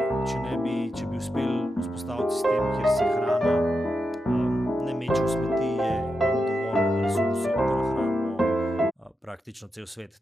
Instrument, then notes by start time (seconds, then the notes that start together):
grand piano
0.00 G4 A#4 E5
0.10 C2
0.51 A#3 C4 C#4 E4
0.93 G1
1.34 A#3 C4 C#4 E4
1.76 F2
2.18 G#3 D#4 F4 G4
2.44 D#4 G#4 C5
2.58 C2
2.84 D#5
2.97 G#3 D#4 F4 G4 E5 F5
3.27 D#5
3.41 E2 G#3 G#4 D5
3.45 B4
3.84 G#3 D4 E4
4.25 B1 B2
4.66 G#3 D4 E4
5.08 A1 E4 G4 C5
5.48 A3 C4 G4 E5
5.78 C5 E5 G5
5.90 E1
6.20 G4 C5 E5
6.31 A3 C4 G4
6.73 G2 G3 E5
6.77 A#4
7.03 F5
7.14 G3 A#3 F4 E5
7.44 D5
7.53 C2 B4
7.58 E4 G4 C5
7.97 A#3 C4 E4
8.39 F2 E4 A4 C5
8.79 F3 G3 A3 E4 E5